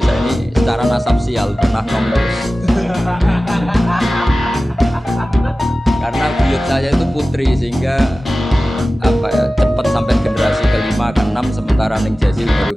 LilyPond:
<<
  \new Staff \with { instrumentName = "Upright piano" } { \time 4/4 \key ees \mixolydian \tempo 4 = 113 r4 bes'8 ees''8 f''4 f''4 | des''4 r2. | r4 f''8 g''4 bes''8 bes''8 g''8 | f''4. r2 r8 |
r4 bes'8 ees''8 ees''8 des''8. des''16 ees''8~ | ees''2. r4 | }
  \new Staff \with { instrumentName = "Overdriven electric guitar" } { \clef bass \time 4/4 \key ees \mixolydian <ees, bes, ees>8 <ees, bes,>8 <ees, bes,>8 <ees, bes,>8 <ees, bes,>8 <ees, bes,>8 <ees, bes,>8 <ees, bes, ees>8 | <bes, f bes>8 <bes, f>8 <bes, f>8 <bes, f>8 <bes, f>8 <bes, f>8 <bes, f>8 <bes, f bes>8 | <ees, bes, ees>8 <ees, bes,>8 <ees, bes,>8 <ees, bes,>8 <ees, bes,>8 <ees, bes,>8 <ees, bes,>8 <ees, bes, ees>8 | <f, c f>8 <f, c>8 <f, c>8 <f, c>8 <f, c>8 <f, c>8 <f, c>8 <ees, bes, ees>8 |
<ees, bes, ees>8 <ees, bes,>8 <ees, bes,>8 <ees, bes,>8 <ees, bes,>8 <ees, bes,>8 <ees, bes,>8 <ees, bes, ees>8 | <aes, ees aes>8 <aes, ees>8 <aes, ees>8 <aes, ees>8 <aes, ees>8 <aes, ees>8 <aes, ees>8 <aes, ees aes>8 | }
  \new Staff \with { instrumentName = "Picked electric bass" } { \clef bass \time 4/4 \key ees \mixolydian g,,8 f,,8 g,,8 des,8 g,,8 g,,8 g,,8 c,8 | bes,,8 bes,,8 bes,8 bes,,8 bes,,8 bes,,8 bes,,8 bes,,8 | ees,,8 des,8 ees,,8 bes,,8 ees,,8 ees,,8 ees,,8 bes,,8 | f,,8 f,,8 f,8 f,,8 f,,8 f,,8 f,,8 g,,8 |
g,,8 f,,8 g,,8 des,8 g,,8 g,,8 g,,8 g,,8 | aes,,8 aes,,8 aes,8 aes,,8 aes,,8 aes,,8 aes,,8 d,8 | }
  \new DrumStaff \with { instrumentName = "Drums" } \drummode { \time 4/4 bd8 hh8 <bd sn>8 hh8 bd8 hh8 <bd sn>8 hh8 | bd8 hh8 <bd sn>8 hh8 bd8 hh8 <bd sn>8 <hh sn>8 | bd8 hh8 <bd sn>8 hh8 bd8 hh8 <bd sn>8 hh8 | bd8 hh8 <bd sn>8 hh8 bd8 hh8 <bd sn>8 hh8 |
bd8 hh8 <bd sn>8 hh8 bd8 hh8 <bd sn>8 hh8 | bd8 hh8 <bd sn>8 hh8 bd8 hh8 <bd tommh>16 sn16 bd16 tomfh16 | }
>>